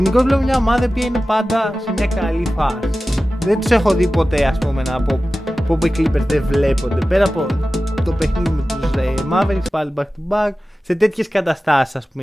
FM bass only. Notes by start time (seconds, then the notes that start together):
0.06 A1
0.30 E2
0.54 E1
1.15 G1
1.98 A1
2.22 A1
2.46 A1
2.59 E1
2.83 A1
3.07 A1
3.90 A1
4.14 E2
4.38 E1
4.99 G1
5.82 A1
6.06 A1
6.30 A1
6.43 E1
6.67 G1
6.91 E2
7.74 A1
7.98 E2
8.22 E1
8.83 G1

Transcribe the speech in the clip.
Γενικώς βλέπω μια ομάδα που είναι πάντα σε μια καλή φάση. Μμμ. Δεν τους έχω δει ποτέ, ας πούμε, να πω πω οι Clippers δεν βλέπονται. Πέρα από το παιχνίδι με τους ε, Mavericks πάλι back to back, σε τέτοιες καταστάσεις, ας πούμε,